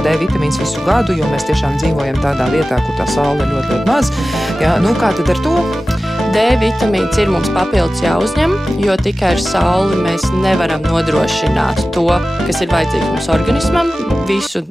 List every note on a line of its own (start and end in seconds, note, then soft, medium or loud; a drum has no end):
0.00 0.16 A1 medium
0.00 0.19 C4 medium
0.00 0.27 D4 medium
0.00 0.19 E4 medium
0.00 0.20 A4 medium
0.13 bombo rim medium
0.13 high timbale medium
0.13 short guiro medium
0.28 0.60 C2 medium
0.28 0.59 C4 medium
0.28 bombo low medium
0.28 bombo rim medium
0.28 high conga soft
0.28 high timbale medium
0.28 long guiro medium
0.59 0.85 A1 medium
0.59 0.82 C4 medium
0.59 0.69 C4 medium
0.59 0.82 E4 medium
0.59 0.82 A4 medium
0.59 bombo rim medium
0.59 high conga medium
0.59 high timbale medium
0.59 low timbale medium
0.59 short guiro medium
0.75 0.92 D4 medium
0.75 bombo rim medium
0.75 high timbale medium
0.75 short guiro medium
0.91 1.40 A1 medium
0.91 1.07 E4 medium
0.91 bombo low medium
0.91 bombo rim medium
0.91 high conga soft
0.91 high timbale medium
0.91 long guiro medium
1.09 1.15 E4 medium
1.22 1.44 C4 medium
1.22 1.44 E4 medium
1.22 1.81 A4 medium
1.22 1.44 B4 medium
1.22 bombo rim medium
1.22 high conga medium
1.22 high timbale medium
1.22 short guiro medium
1.37 bombo rim medium
1.37 high timbale medium
1.37 short guiro medium
1.52 1.83 C2 medium
1.52 bombo low medium
1.52 bombo rim medium
1.52 high conga soft
1.52 high timbale medium
1.52 long guiro medium
1.83 2.08 A1 medium
1.83 2.05 C4 medium
1.83 2.06 E4 medium
1.83 2.06 A4 medium
1.83 bombo low medium
1.83 bombo rim medium
1.83 high conga medium
1.83 high timbale medium
1.83 short guiro medium
1.99 bombo rim medium
1.99 high timbale medium
1.99 short guiro medium
2.14 2.64 G1 medium
2.14 2.24 D4 medium
2.14 bombo low medium
2.14 bombo rim medium
2.14 high conga soft
2.14 high timbale medium
2.14 long guiro medium
2.33 2.46 E4 medium
2.46 2.68 B3 medium
2.46 2.68 D4 medium
2.46 2.61 F4 medium
2.46 2.68 G4 medium
2.46 bombo rim medium
2.46 high conga medium
2.46 high timbale medium
2.46 short guiro medium
2.61 2.69 G4 loud
2.61 bombo rim medium
2.61 high timbale medium
2.61 short guiro medium
2.77 3.09 B1 medium
2.77 3.25 A4 loud
2.77 bombo low medium
2.77 bombo rim medium
2.77 high conga soft
2.77 high timbale medium
2.77 long guiro medium
3.08 3.33 G1 medium
3.08 3.30 B3 medium
3.08 3.30 D4 medium
3.08 3.30 G4 medium
3.08 bombo rim medium
3.08 high conga medium
3.08 high timbale medium
3.08 short guiro medium
3.24 3.39 G4 medium
3.24 bombo rim medium
3.24 high timbale medium
3.24 short guiro medium
3.39 3.89 A1 medium
3.39 3.83 E4 loud
3.39 bombo low medium
3.39 bombo rim medium
3.39 high conga soft
3.39 high timbale medium
3.39 long guiro medium
3.70 3.92 C4 medium
3.70 3.92 E4 medium
3.70 3.92 A4 medium
3.70 bombo rim medium
3.70 high conga medium
3.70 high timbale medium
3.70 short guiro medium
3.86 4.01 E4 medium
3.86 bombo rim medium
3.86 high conga medium
3.86 high timbale medium
3.86 short guiro medium
4.01 4.32 C2 medium
4.01 4.16 D4 medium
4.01 bombo low medium
4.01 bombo rim medium
4.01 low conga medium
4.01 high timbale medium
4.01 long guiro medium
4.17 4.46 C4 medium
4.17 low conga medium
4.17 high timbale medium
4.32 4.57 A1 medium
4.32 4.54 C4 medium
4.32 4.54 E4 medium
4.32 4.49 G4 medium
4.32 4.55 A4 medium
4.32 4.47 E5 medium
4.32 bombo rim medium
4.32 low conga medium
4.32 low timbale medium
4.32 short guiro medium
4.48 4.56 E4 medium
4.48 4.55 C5 medium
4.48 bombo rim medium
4.48 low conga medium
4.48 low timbale medium
4.48 short guiro medium
4.56 4.62 F4 medium
4.56 4.62 D5 medium
4.63 5.13 A1 medium
4.63 4.80 E4 medium
4.63 4.78 C5 medium
4.63 bombo low medium
4.63 bombo rim medium
4.63 high conga soft
4.63 high timbale medium
4.63 long guiro medium
4.80 5.27 D4 medium
4.80 5.23 A4 medium
4.94 5.16 C4 medium
4.94 5.17 E4 medium
4.94 5.16 A4 medium
4.94 bombo rim medium
4.94 high conga medium
4.94 high timbale medium
4.94 short guiro medium
5.10 bombo rim medium
5.10 high timbale medium
5.10 short guiro medium
5.25 5.57 C2 medium
5.25 5.55 C4 medium
5.25 5.55 A4 medium
5.25 bombo low medium
5.25 bombo rim medium
5.25 high conga soft
5.25 high timbale medium
5.25 long guiro medium
5.56 5.82 A1 medium
5.56 5.78 C4 medium
5.56 5.73 C4 medium
5.56 5.78 E4 medium
5.56 5.79 A4 medium
5.56 5.72 A4 medium
5.56 bombo rim medium
5.56 high conga medium
5.56 high timbale medium
5.56 short guiro medium
5.72 5.80 D4 medium
5.72 5.81 B4 medium
5.72 bombo rim medium
5.72 high timbale medium
5.72 short guiro medium
5.87 6.38 A1 loud
5.87 5.95 E4 loud
5.87 5.96 C5 medium
5.87 bombo low medium
5.87 bombo rim medium
5.87 high conga soft
5.87 high timbale medium
5.87 long guiro medium
6.03 6.19 E4 medium
6.03 6.19 C5 medium
6.18 6.40 C4 medium
6.18 6.40 E4 medium
6.18 6.41 A4 medium
6.18 6.83 A4 medium
6.18 6.78 E5 medium
6.18 bombo rim medium
6.18 high conga medium
6.18 high timbale medium
6.18 short guiro medium
6.34 bombo rim medium
6.34 high timbale medium
6.34 short guiro medium
6.50 6.81 C2 medium
6.50 bombo low medium
6.50 bombo rim medium
6.50 high conga soft
6.50 high timbale medium
6.50 long guiro medium
6.80 7.06 A1 medium
6.80 7.03 C4 medium
6.80 7.03 E4 medium
6.80 6.89 G4 medium
6.80 7.03 A4 medium
6.80 6.89 E5 medium
6.80 bombo rim medium
6.80 high conga medium
6.80 high timbale medium
6.80 low timbale medium
6.80 short guiro medium
6.96 7.29 E4 medium
6.96 7.26 B4 medium
6.96 bombo rim medium
6.96 high timbale medium
6.96 short guiro medium
7.12 7.62 G1 loud
7.12 bombo low medium
7.12 bombo rim medium
7.12 high conga soft
7.12 high timbale medium
7.12 long guiro medium
7.27 7.71 D4 medium
7.27 7.72 B4 medium
7.43 7.65 B3 medium
7.43 7.65 D4 medium
7.43 7.65 G4 medium
7.43 bombo rim medium
7.43 high conga medium
7.43 high timbale medium
7.43 short guiro medium
7.58 bombo rim medium
7.58 high timbale medium
7.58 short guiro medium
7.74 8.05 B1 medium
7.74 8.04 B3 medium
7.74 8.03 G4 medium
7.74 bombo low medium
7.74 bombo rim medium
7.74 high conga soft
7.74 high timbale medium
7.74 long guiro medium
8.04 8.30 G1 medium
8.04 8.26 B3 medium
8.04 8.13 B3 medium
8.04 8.27 D4 medium
8.04 8.27 G4 medium
8.04 8.13 G4 medium
8.04 bombo rim medium
8.04 high conga medium
8.04 high timbale medium
8.04 short guiro medium
8.20 8.35 D4 medium
8.20 8.37 B4 medium
8.20 bombo rim medium
8.20 high timbale medium
8.20 short guiro medium
8.35 8.86 G1 medium
8.35 8.66 D4 medium
8.35 8.66 B4 medium
8.35 bombo low medium
8.35 bombo rim medium
8.35 high conga soft
8.35 high timbale medium
8.35 long guiro medium
8.66 8.89 B3 medium
8.66 8.89 D4 medium
8.66 8.89 G4 medium
8.66 bombo rim medium
8.66 high conga medium
8.66 high timbale medium
8.66 short guiro medium
8.83 bombo rim medium
8.83 high timbale medium
8.83 short guiro medium
8.98 9.30 B1 medium
8.98 bombo low medium
8.98 bombo rim medium
8.98 high conga soft
8.98 high timbale medium
8.98 long guiro medium
9.28 9.55 G1 medium
9.28 9.51 B3 medium
9.28 9.51 D4 medium
9.28 9.51 G4 medium
9.28 9.37 G4 medium
9.28 9.39 D5 medium
9.28 bombo low medium
9.28 bombo rim medium
9.28 high conga medium
9.28 high timbale medium
9.28 low timbale medium
9.28 short guiro medium
9.45 9.77 E4 medium
9.45 9.75 C5 medium
9.45 bombo rim medium
9.45 high timbale medium
9.45 short guiro medium
9.60 10.11 A1 medium
9.60 bombo low medium
9.60 bombo rim medium
9.60 high conga soft
9.60 high timbale medium
9.60 long guiro medium
9.77 10.20 D4 medium
9.77 10.20 A4 medium
9.91 10.13 C4 medium
9.91 10.14 E4 medium
9.91 10.14 A4 medium
9.91 bombo rim medium
9.91 high conga medium
9.91 high timbale medium
9.91 short guiro medium
10.07 bombo rim medium
10.07 high timbale medium
10.07 short guiro medium
10.22 10.54 C2 medium
10.22 10.53 C4 medium
10.22 10.51 A4 medium
10.22 bombo low medium
10.22 bombo rim medium
10.22 high conga soft
10.22 high timbale medium
10.22 long guiro medium
10.53 10.79 A1 medium
10.53 10.61 C4 medium
10.53 10.76 C4 medium
10.53 10.76 E4 medium
10.53 10.60 A4 medium
10.53 10.76 A4 medium
10.53 bombo rim medium
10.53 high conga medium
10.53 high timbale medium
10.53 low timbale medium
10.53 short guiro medium
10.69 10.76 D4 medium
10.69 10.76 B4 medium
10.69 bombo rim medium
10.69 high timbale medium
10.69 short guiro medium
10.83 11.34 A1 loud
10.83 10.91 E4 loud
10.83 10.90 C5 medium
10.83 bombo low medium
10.83 bombo rim medium
10.83 high conga soft
10.83 high timbale medium
10.83 long guiro medium
11.00 11.14 E4 medium
11.00 11.14 C5 medium
11.14 11.37 C4 medium
11.14 11.37 E4 medium
11.14 11.73 A4 medium
11.14 11.37 A4 medium
11.14 11.74 E5 medium
11.14 bombo rim medium
11.14 high conga medium
11.14 high timbale medium
11.14 short guiro medium
11.31 bombo rim medium
11.31 high timbale medium
11.31 short guiro medium
11.46 11.77 C2 loud
11.46 bombo low medium
11.46 bombo rim medium
11.46 high conga soft
11.46 high timbale medium
11.46 long guiro medium
11.76 12.02 A1 medium
11.76 11.99 C4 medium
11.76 11.99 E4 medium
11.76 12.00 A4 loud
11.76 bombo low medium
11.76 bombo rim medium
11.76 high conga medium
11.76 high timbale medium
11.76 low timbale medium
11.76 short guiro medium
11.93 bombo rim medium
11.93 high timbale medium
11.93 short guiro medium
12.08 12.58 G1 loud
12.08 12.23 D4 medium
12.08 12.23 B4 medium
12.08 bombo low medium
12.08 bombo rim medium
12.08 high conga soft
12.08 high timbale medium
12.08 long guiro medium
12.23 12.38 E4 medium
12.23 12.38 C5 medium
12.38 12.61 B3 medium
12.38 12.61 D4 medium
12.38 12.46 F4 medium
12.38 12.62 G4 medium
12.38 12.45 D5 medium
12.38 bombo rim medium
12.38 high conga medium
12.38 high timbale medium
12.38 short guiro medium
12.53 12.61 G4 loud
12.53 12.60 E5 medium
12.53 bombo rim medium
12.53 high timbale medium
12.53 short guiro medium
12.69 13.02 B1 loud
12.69 13.18 A4 loud
12.69 13.13 D5 medium
12.69 bombo low medium
12.69 bombo rim medium
12.69 high conga soft
12.69 high timbale medium
12.69 long guiro medium
13.01 13.27 G1 medium
13.01 13.23 B3 medium
13.01 13.23 D4 medium
13.01 13.24 G4 medium
13.01 bombo rim medium
13.01 high conga medium
13.01 high timbale medium
13.01 short guiro medium
13.14 13.22 G4 medium
13.14 13.23 E5 medium
13.14 bombo rim medium
13.14 high timbale medium
13.14 short guiro medium
13.30 13.44 A1 medium
13.30 13.42 C4 loud
13.30 13.77 E4 loud
13.30 13.42 E4 medium
13.30 13.42 A4 medium
13.30 13.75 C5 medium
13.30 bombo low medium
13.30 high conga medium
13.30 high timbale loud
13.30 long guiro medium
13.47 13.60 A1 medium
13.47 13.58 C4 medium
13.47 13.58 E4 medium
13.47 13.58 A4 medium
13.47 bombo low loud
13.47 high conga medium
13.47 high timbale medium
13.47 long guiro medium
13.63 13.75 A1 medium
13.63 13.74 C4 medium
13.63 13.74 E4 medium
13.63 13.74 A4 medium
13.63 bombo low medium
13.63 high conga medium
13.63 high timbale medium
13.63 long guiro medium
13.77 13.95 E4 medium
13.77 13.93 C5 medium
13.93 14.09 D4 medium
13.93 14.08 A4 medium
14.09 14.22 A1 medium
14.09 14.24 C4 medium
14.09 14.20 C4 medium
14.09 14.20 E4 medium
14.09 14.20 A4 medium
14.09 14.25 A4 medium
14.09 bombo low medium
14.09 high conga medium
14.09 high timbale medium
14.09 long guiro medium
14.26 14.40 C4 medium
14.26 14.41 A4 medium
14.41 14.47 D4 medium
14.41 14.47 B4 medium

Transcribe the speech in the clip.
D vitamīns visu gadu, jo mēs tiešām dzīvojam tādā vietā, kur tā saule ir ļoti, ļoti maz. Jā, nu, kā tad ar to? D vitamīns ir mums papildus jāuzņem, jo tikai ar sauli mēs nevaram nodrošināt to, kas ir vajadzīgs mums organismam. Visu